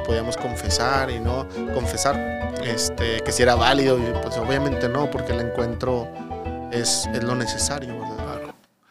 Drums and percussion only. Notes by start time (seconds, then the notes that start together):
0.09 bombo low
0.37 bombo rim
0.52 bombo low
0.67 bombo low
0.96 bombo rim, bombo low
1.10 bombo low
1.24 bombo low
1.69 bombo low
1.83 bombo low
2.13 bombo rim, bombo low
2.27 bombo low
2.42 bombo low
2.85 bombo low
2.99 bombo low
3.27 bombo rim, bombo low
3.42 bombo low
3.56 bombo low
3.99 bombo low
4.13 bombo low
4.42 bombo rim, bombo low
4.57 bombo low
4.71 bombo low
5.01 bombo rim
5.15 bombo low
5.30 bombo low
5.58 bombo rim, bombo low
5.73 bombo low
5.88 bombo low
6.30 bombo low
6.45 bombo low
7.03 bombo low
7.47 bombo low
7.61 bombo low
8.18 bombo low